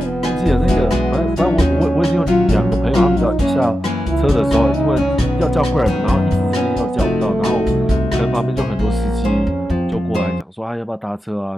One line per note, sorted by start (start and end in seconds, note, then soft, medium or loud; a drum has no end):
0.00 0.42 F1 medium
0.00 0.66 F3 medium
0.00 closed hi-hat soft
0.05 1.18 B3 medium
0.23 0.54 B3 medium
0.23 0.54 D#4 medium
0.23 0.54 G#4 medium
0.23 cross-stick medium
0.23 closed hi-hat soft
0.46 0.68 F1 medium
0.46 kick soft
0.46 closed hi-hat soft
0.68 0.89 E1 medium
0.68 1.56 E3 medium
0.68 0.82 G#3 medium
0.68 0.82 D4 medium
0.68 0.82 F#4 medium
0.68 kick medium
0.68 closed hi-hat medium
0.91 1.55 B1 medium
0.91 1.32 G#3 medium
0.91 1.32 D4 medium
0.91 1.33 F#4 medium
0.91 cross-stick medium
0.91 closed hi-hat soft
1.13 1.37 E4 medium
1.13 closed hi-hat soft
1.36 2.23 F#3 medium
1.36 2.23 C#4 medium
1.36 1.62 D4 medium
1.36 2.23 F4 medium
1.36 kick soft
1.36 closed hi-hat soft
1.58 2.22 D#2 medium
1.58 2.47 D#3 medium
1.58 2.27 C#4 medium
1.58 kick medium
1.58 cross-stick medium
1.58 closed hi-hat medium
1.81 closed hi-hat soft
2.04 cross-stick medium
2.04 closed hi-hat soft
2.26 2.47 A#1 medium
2.26 2.91 F#3 medium
2.26 2.91 C#4 medium
2.26 2.91 F4 medium
2.26 2.52 F4 medium
2.26 kick soft
2.26 closed hi-hat soft
2.49 2.70 A#1 medium
2.49 3.37 A#2 medium
2.49 2.98 C#4 medium
2.49 kick medium
2.49 closed hi-hat medium
2.72 3.35 A#1 medium
2.72 closed hi-hat soft
2.94 3.24 F#3 medium
2.94 3.25 C#4 medium
2.94 3.25 F4 medium
2.94 3.19 F4 medium
2.94 cross-stick medium
2.94 closed hi-hat soft
3.16 3.40 D#4 medium
3.16 kick soft
3.16 closed hi-hat soft
3.39 4.27 F#2 medium
3.39 4.03 F#2 medium
3.39 3.68 E3 medium
3.39 3.68 A#3 medium
3.39 3.68 C#4 medium
3.39 3.78 C#4 medium
3.39 kick medium
3.39 closed hi-hat medium
3.62 closed hi-hat soft
3.84 4.48 E3 medium
3.84 4.48 A#3 soft
3.84 4.49 C#4 medium
3.84 cross-stick medium
3.84 closed hi-hat soft
4.06 4.27 C#2 medium
4.06 4.33 E4 medium
4.06 kick soft
4.06 closed hi-hat soft
4.29 4.50 C#2 medium
4.29 5.17 C#3 medium
4.29 4.77 C#4 loud
4.29 kick medium
4.29 closed hi-hat medium
4.51 5.15 C#2 medium
4.51 4.93 E3 medium
4.51 4.93 A#3 medium
4.51 4.93 C#4 medium
4.51 cross-stick soft
4.51 closed hi-hat soft
4.74 5.00 D#4 loud
4.74 closed hi-hat soft
4.96 5.83 D#3 medium
4.96 5.84 C#4 medium
4.96 5.20 C#4 medium
4.96 kick soft
4.96 closed hi-hat soft
5.18 5.82 B1 medium
5.18 6.07 B2 medium
5.18 6.06 B3 medium
5.18 kick medium
5.18 cross-stick medium
5.18 closed hi-hat medium
5.41 closed hi-hat soft
5.64 cross-stick medium
5.64 closed hi-hat soft
5.86 6.07 F#2 medium
5.86 6.51 D#3 medium
5.86 6.51 C#4 medium
5.86 kick soft
5.86 closed hi-hat soft
6.08 6.30 F#2 medium
6.08 6.97 F#2 medium
6.08 7.03 B3 medium
6.08 kick medium
6.08 closed hi-hat medium
6.31 6.95 F#2 medium
6.31 closed hi-hat soft
6.53 6.85 D#3 medium
6.53 6.85 C#4 medium
6.53 cross-stick medium
6.53 closed hi-hat soft
6.76 kick soft
6.76 closed hi-hat soft
6.98 7.62 F1 medium
6.98 7.87 F3 medium
6.98 7.29 A3 medium
6.98 8.36 A3 medium
6.98 7.29 D#4 medium
6.98 7.29 F#4 medium
6.98 kick medium
6.98 closed hi-hat soft
7.21 closed hi-hat soft
7.44 8.09 A3 medium
7.44 8.09 D#4 medium
7.44 8.09 F#4 medium
7.44 cross-stick medium
7.44 closed hi-hat soft
7.66 7.88 C2 medium
7.66 kick soft
7.66 closed hi-hat soft
7.89 8.10 C2 medium
7.89 8.77 C3 medium
7.89 kick medium
7.89 closed hi-hat medium
8.12 8.75 C2 medium
8.12 8.53 A3 medium
8.12 8.53 D#4 medium
8.12 8.54 F#4 medium
8.12 cross-stick medium
8.12 closed hi-hat soft
8.34 closed hi-hat soft
8.57 9.23 C#4 medium
8.57 9.23 G#4 medium
8.57 9.23 C5 medium
8.57 kick soft
8.57 closed hi-hat soft
8.79 9.43 A#1 medium
8.79 9.67 A#3 soft
8.79 9.30 A#3 medium
9.24 10.11 C#4 soft
9.24 10.11 G#4 medium
9.24 10.11 C5 medium
9.28 9.73 C#4 medium
9.47 9.68 F2 medium
9.70 9.90 F2 medium
9.70 10.41 F3 medium
9.70 9.93 C4 medium
9.92 10.41 F2 medium
10.14 10.41 C#4 medium
10.14 10.41 G#4 soft
10.14 10.41 C5 medium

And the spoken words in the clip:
忘记了那个，反正反正我我我已经有两个朋友，他们只要一下车的时候，因为 要叫 Grab，然后一时之间又叫不到，然后 可能旁边就很多司机。就过来讲说啊，要不要搭车啊？